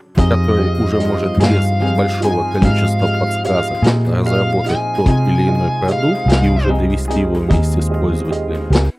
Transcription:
0.16 1.36 F2 medium
0.16 5.01 F3 medium
0.16 0.42 F3 medium
0.16 5.02 C4 medium
0.16 0.43 C4 medium
0.16 5.01 D#4 medium
0.16 0.42 D#4 medium
0.16 5.01 F4 medium
0.16 0.48 G4 medium
0.16 0.48 G#4 soft
0.16 0.43 G#4 medium
0.16 0.48 D#5 medium
0.16 1.37 D#5 medium
0.16 kick medium
0.16 closed hi-hat medium
0.58 0.89 G4 soft
0.58 0.89 G#4 soft
0.58 0.89 D#5 medium
0.99 1.29 G4 soft
0.99 1.30 G#4 soft
0.99 1.30 D#5 soft
0.99 closed hi-hat medium
1.37 2.57 G2 medium
1.37 1.64 D#4 soft
1.37 1.70 G4 soft
1.37 1.64 G#4 soft
1.37 1.70 G#4 soft
1.37 closed hi-hat medium
1.42 1.65 C4 soft
1.42 1.71 D#5 medium
1.42 2.21 F5 medium
1.42 snare medium
1.80 2.05 F3 soft
1.80 2.05 C4 medium
1.80 2.06 D#4 soft
1.80 2.11 G4 soft
1.80 2.12 G#4 soft
1.80 2.06 G#4 medium
1.80 2.12 F5 medium
2.20 2.51 F4 soft
2.20 2.52 G#4 soft
2.20 2.46 G#4 soft
2.20 2.52 D#5 soft
2.20 closed hi-hat medium
2.24 2.47 C4 soft
2.24 2.47 D#4 soft
2.24 2.62 G#5 medium
2.61 3.80 G#2 medium
2.61 2.86 F3 medium
2.61 2.86 C4 medium
2.61 2.87 D#4 medium
2.61 2.92 G4 soft
2.61 2.93 G#4 soft
2.61 2.87 G#4 medium
2.61 2.93 D#5 medium
2.61 3.42 F5 medium
2.61 kick loud
2.61 closed hi-hat medium
3.03 3.33 G4 soft
3.03 3.33 G#4 soft
3.03 3.34 D#5 medium
3.44 3.74 G4 soft
3.44 3.74 G#4 soft
3.44 3.74 D#5 medium
3.44 3.84 F5 medium
3.44 closed hi-hat medium
3.82 5.01 A#2 medium
3.82 4.09 C4 soft
3.82 4.08 D#4 soft
3.82 4.15 G4 soft
3.82 4.08 G#4 medium
3.82 4.15 G#4 soft
3.82 closed hi-hat medium
3.86 4.16 D#5 medium
3.86 snare medium
4.25 4.55 G4 medium
4.25 4.56 G#4 soft
4.25 4.56 D#5 medium
4.25 4.65 F5 medium
4.66 4.96 F4 soft
4.66 4.96 G#4 soft
4.66 4.96 D#5 soft
4.66 5.07 G#5 medium
4.66 snare soft
4.66 closed hi-hat medium
5.05 6.24 C3 medium
5.05 5.31 F3 medium
5.05 8.91 G#3 medium
5.05 8.91 C4 medium
5.05 5.31 C4 medium
5.05 8.91 D#4 medium
5.05 5.31 D#4 medium
5.05 8.91 F4 medium
5.05 5.37 F4 soft
5.05 5.37 G#4 medium
5.05 5.31 G#4 medium
5.05 5.38 D#5 medium
5.05 kick medium
5.05 closed hi-hat medium
5.10 5.87 G#5 medium
5.47 5.77 F4 soft
5.47 5.78 G#4 soft
5.47 5.78 D#5 medium
5.88 6.18 G4 soft
5.88 6.18 G#4 soft
5.88 6.19 D#5 medium
5.88 closed hi-hat soft
5.92 6.68 F5 medium
6.26 7.45 C2 medium
6.26 6.53 D#4 soft
6.26 6.58 G4 soft
6.26 6.52 G#4 soft
6.26 6.59 G#4 soft
6.26 6.59 D#5 medium
6.26 closed hi-hat medium
6.31 6.53 C4 soft
6.31 snare medium
6.68 6.92 F3 soft
6.68 6.93 C4 medium
6.68 6.93 D#4 medium
6.68 6.99 G4 soft
6.68 6.99 G#4 soft
6.68 6.94 G#4 medium
6.68 7.00 D#5 medium
7.08 7.34 C4 soft
7.08 7.34 D#4 soft
7.08 7.39 G4 medium
7.08 7.33 G#4 medium
7.08 7.40 G#4 soft
7.08 7.40 D#5 medium
7.08 closed hi-hat medium
7.48 8.68 D#2 medium
7.48 7.74 F3 medium
7.48 7.75 C4 medium
7.48 7.75 D#4 medium
7.48 7.79 G4 medium
7.48 7.80 G#4 medium
7.48 7.75 G#4 medium
7.48 7.80 D#5 medium
7.48 kick loud
7.48 closed hi-hat medium
7.90 8.20 G4 medium
7.90 8.21 G#4 soft
7.90 8.21 D#5 medium
8.31 8.61 G4 medium
8.31 8.61 G#4 soft
8.31 8.62 D#5 medium
8.31 closed hi-hat medium
8.70 8.91 C#2 medium
8.70 8.91 G4 medium
8.70 8.91 G#4 medium
8.70 8.91 A#4 medium
8.70 closed hi-hat medium
8.75 8.91 C4 soft
8.75 8.91 D#4 medium
8.75 snare medium

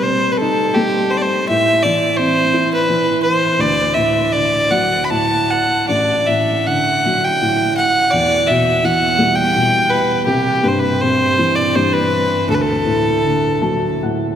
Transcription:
0.00 1.45 C3 medium
0.00 0.74 G3 soft
0.00 0.34 C5 medium
0.05 1.45 C4 soft
0.32 0.40 B4 medium
0.38 1.45 D#4 soft
0.38 0.76 A4 medium
0.74 1.46 G3 soft
0.74 1.12 G4 medium
1.10 1.19 C5 medium
1.17 1.24 D5 medium
1.23 1.47 C5 medium
1.49 3.56 A2 medium
1.49 1.85 E5 medium
1.83 2.88 E3 medium
1.83 2.19 D5 medium
2.18 3.55 C4 soft
2.18 2.71 C5 medium
2.53 3.56 E4 medium
2.74 3.22 B4 medium
2.89 3.57 E3 soft
3.23 3.63 C5 medium
3.58 5.84 D2 medium
3.58 3.96 D5 medium
3.95 5.09 A2 soft
3.95 4.34 E5 medium
4.33 5.85 D3 soft
4.33 4.73 D5 medium
4.71 6.23 F#3 soft
4.71 5.06 F#5 medium
5.05 5.12 B5 medium
5.10 6.26 A2 soft
5.10 5.52 A5 medium
5.51 5.88 F#5 medium
5.89 8.10 A1 soft
5.89 6.28 D5 medium
6.27 7.40 A2 soft
6.27 6.68 E5 medium
6.67 8.10 D3 soft
6.67 7.26 F#5 medium
7.05 8.11 F#3 soft
7.24 7.77 G5 medium
7.41 8.11 A2 soft
7.77 8.13 F#5 medium
8.11 10.23 E2 soft
8.11 8.49 D5 medium
8.47 9.54 B2 medium
8.47 8.87 E5 medium
8.84 10.23 E3 soft
8.84 9.37 F#5 medium
9.18 10.23 G3 soft
9.36 9.91 G5 medium
9.56 10.26 B2 soft
9.90 10.25 B4 medium
10.26 12.43 C2 medium
10.26 10.66 G4 medium
10.63 11.74 G2 medium
10.63 10.70 B4 medium
10.68 10.81 C5 medium
10.79 11.03 B4 medium
11.01 12.44 C3 soft
11.01 11.57 C5 medium
11.38 12.44 E3 medium
11.56 11.77 D5 medium
11.75 12.46 G2 soft
11.75 11.95 C5 medium
11.94 12.48 B4 medium
12.48 14.35 D2 medium
12.48 12.56 A4 medium
12.55 12.63 B4 medium
12.61 14.02 A4 medium
12.85 14.01 A2 medium
13.23 14.35 D3 soft
13.62 14.35 F#3 soft
13.62 13.99 A5 medium
14.03 14.35 A2 soft
14.03 14.35 F#5 medium

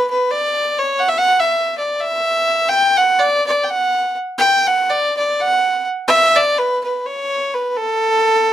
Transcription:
0.11 0.32 B4 medium
0.31 0.80 D5 medium
0.78 1.01 C#5 medium
0.99 1.10 F#5 loud
1.08 1.19 E5 loud
1.18 1.41 F#5 loud
1.40 1.77 E5 loud
1.78 2.01 D5 medium
1.99 2.70 E5 loud
2.69 2.98 G5 loud
2.96 3.20 F#5 loud
3.19 3.46 D5 loud
3.47 3.64 D5 medium
3.63 3.71 G5 medium
3.70 4.17 F#5 medium
4.38 4.68 G5 loud
4.66 4.91 F#5 loud
4.90 5.17 D5 loud
5.17 5.41 D5 medium
5.40 5.86 F#5 medium
6.08 6.37 E5 loud
6.36 6.59 D5 loud
6.58 6.83 B4 loud
6.84 7.07 B4 medium
7.06 7.55 C#5 medium
7.54 7.77 B4 medium
7.76 8.53 A4 loud

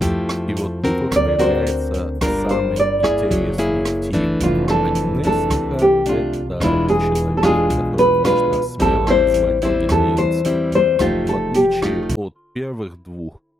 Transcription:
0.01 1.07 F2 medium
0.01 1.08 F3 medium
0.01 0.79 A3 medium
0.01 0.79 E4 medium
0.01 0.79 G4 medium
0.01 kick medium
0.01 closed hi-hat soft
0.29 cross-stick medium
0.29 closed hi-hat soft
0.56 closed hi-hat soft
0.84 1.34 C4 medium
0.84 1.34 F#4 medium
0.84 1.35 A#4 medium
0.84 kick soft
0.84 closed hi-hat soft
1.11 2.17 D2 medium
1.11 2.18 D3 medium
1.11 kick medium
1.11 cross-stick medium
1.11 closed hi-hat soft
1.16 1.40 D5 medium
1.39 2.17 C4 medium
1.39 2.17 F#4 medium
1.39 2.17 A#4 medium
1.39 2.18 C5 medium
1.39 closed hi-hat soft
1.66 closed hi-hat soft
1.94 kick soft
1.94 closed hi-hat soft
2.21 3.27 G1 medium
2.21 3.28 G3 medium
2.21 2.99 D4 medium
2.21 2.99 F4 medium
2.21 3.00 A#4 medium
2.21 kick medium
2.21 cross-stick medium
2.21 closed hi-hat soft
2.26 2.50 A#4 medium
2.49 2.76 C5 medium
2.49 closed hi-hat soft
2.76 3.29 D5 medium
2.76 closed hi-hat soft
3.03 3.54 A#3 medium
3.03 3.54 E4 medium
3.03 3.54 G#4 medium
3.03 kick soft
3.03 cross-stick medium
3.03 closed hi-hat soft
3.31 4.37 F#1 medium
3.31 4.13 F#3 medium
3.31 kick medium
3.31 closed hi-hat soft
3.58 4.09 A#3 medium
3.58 4.09 E4 medium
3.58 4.09 G#4 medium
3.58 closed hi-hat soft
3.85 cross-stick medium
3.85 closed hi-hat soft
4.13 4.68 E3 medium
4.13 4.68 A3 medium
4.13 4.68 D4 medium
4.13 kick soft
4.13 closed hi-hat soft
4.40 5.47 F1 medium
4.40 5.48 F2 medium
4.40 4.70 F4 medium
4.40 kick medium
4.40 closed hi-hat soft
4.68 5.19 E3 medium
4.68 5.19 A3 medium
4.68 5.19 D4 medium
4.68 5.26 A4 medium
4.68 cross-stick medium
4.68 closed hi-hat soft
4.95 closed hi-hat soft
5.23 6.01 E3 medium
5.23 6.02 A3 medium
5.23 6.02 D4 medium
5.23 5.76 A4 medium
5.23 kick soft
5.23 closed hi-hat soft
5.50 6.56 C2 medium
5.50 6.58 C3 soft
5.50 kick medium
5.50 cross-stick medium
5.50 closed hi-hat soft
5.79 6.08 G4 medium
5.79 closed hi-hat soft
6.06 6.41 A3 medium
6.06 6.41 D4 medium
6.06 6.46 F4 medium
6.06 closed hi-hat soft
6.33 kick soft
6.33 closed hi-hat soft
6.60 7.67 E1 medium
6.60 7.68 E3 medium
6.60 7.38 G#3 medium
6.60 7.39 D4 medium
6.60 6.89 E4 medium
6.60 7.39 F4 medium
6.60 kick medium
6.60 cross-stick medium
6.60 closed hi-hat soft
6.88 7.37 G#4 medium
6.88 closed hi-hat soft
7.15 closed hi-hat soft
7.37 7.43 A4 medium
7.43 8.21 G#3 medium
7.43 8.21 D4 medium
7.43 8.21 F4 medium
7.43 7.99 G#4 medium
7.43 kick soft
7.43 cross-stick medium
7.43 closed hi-hat soft
7.70 8.76 B1 medium
7.70 8.77 B2 medium
7.70 kick medium
7.70 closed hi-hat soft
7.98 8.25 B4 medium
7.98 closed hi-hat soft
8.24 8.62 G#3 soft
8.24 8.62 D4 medium
8.24 8.62 F4 medium
8.24 8.64 B4 loud
8.24 cross-stick medium
8.24 closed hi-hat soft
8.52 kick soft
8.52 closed hi-hat soft
8.79 9.86 A1 medium
8.79 9.87 A2 medium
8.79 8.96 G3 medium
8.79 8.96 C4 medium
8.79 8.96 E4 medium
8.79 9.09 A4 loud
8.79 kick medium
8.79 closed hi-hat soft
9.07 9.58 G3 medium
9.07 9.58 C4 medium
9.07 9.58 E4 medium
9.07 9.64 C5 loud
9.07 cross-stick medium
9.07 closed hi-hat soft
9.34 closed hi-hat soft
9.62 10.40 G3 medium
9.62 10.40 C4 medium
9.62 10.41 E4 medium
9.62 9.89 C5 medium
9.62 kick soft
9.62 closed hi-hat soft
9.89 10.96 E2 medium
9.89 10.97 E3 medium
9.89 10.16 A4 medium
9.89 kick medium
9.89 cross-stick medium
9.89 closed hi-hat soft
10.17 10.69 C5 loud
10.17 closed hi-hat soft
10.45 10.96 G3 medium
10.45 10.96 C4 medium
10.45 10.96 E4 medium
10.45 closed hi-hat soft
10.72 11.02 C5 loud
10.72 kick soft
10.72 closed hi-hat soft
10.99 12.06 F1 medium
10.99 12.07 F3 soft
10.99 11.55 A3 soft
10.99 11.55 D#4 medium
10.99 11.29 F4 medium
10.99 11.55 G4 medium
10.99 kick medium
10.99 cross-stick medium
10.99 closed hi-hat soft
11.27 11.56 A4 medium
11.27 closed hi-hat soft
11.54 11.82 G4 medium
11.54 closed hi-hat soft
11.82 12.15 A3 medium
11.82 12.15 D#4 medium
11.82 12.15 F4 medium
11.82 12.15 G4 medium
11.82 kick soft
11.82 cross-stick medium
11.82 closed hi-hat soft
12.09 12.15 C2 medium
12.09 12.15 C3 soft
12.09 kick medium
12.09 closed hi-hat soft

